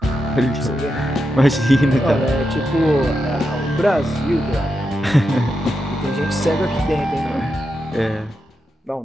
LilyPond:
<<
  \new Staff \with { instrumentName = "Lead electric guitar" } { \time 6/8 \tempo 4. = 53 r2 c''8 d''8 | c''2 r4 | r2 c''8 d''8 | g''2~ g''8 r8 | }
  \new Staff \with { instrumentName = "String machine" } { \time 6/8 << { <a fis' a'>2.~ | <a fis' a'>2. | <bes g' bes'>2.~ | <bes g' bes'>2. | } \\ { d'2.~ | d'2.~ | d'2. | ees'2. | } >> }
  \new Staff \with { instrumentName = "Distorted electric guitar" } { \clef bass \time 6/8 d,4 d8 a8 a,8 d8 | d,4 d8 a8 a,8 d8 | g,4 bes8 d'8 g8 bes8 | ees,4 ees8 g8 bes,8 ees8 | }
  \new Staff \with { instrumentName = "Fingered electric bass" } { \clef bass \time 6/8 d,,8 d,8. d,,4 d,,8. | d,,8 d,8. d,,4 d,,8. | g,,8 g,8. g,,4 g,,8. | ees,,8 ees,8. ees,,4 ees,,8. | }
  \new DrumStaff \with { instrumentName = "Drums" } \drummode { \time 6/8 <hh bd>8 hh8 hh8 <hh sn>8 hh8 hh8 | <hh bd>8 hh8 <hh bd>8 <hh sn>8 hh8 hh8 | <hh bd>8 hh8 hh8 <hh sn>8 hh8 hh8 | <hh bd>8 hh8 <hh bd>8 sn8 sn16 sn16 sn16 sn16 | }
>>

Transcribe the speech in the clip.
Olha, você ver. imagina, Mano, cara. é tipo, é, o Brasil, brother. e tem gente cega aqui dentro, hein, mano. É, Não,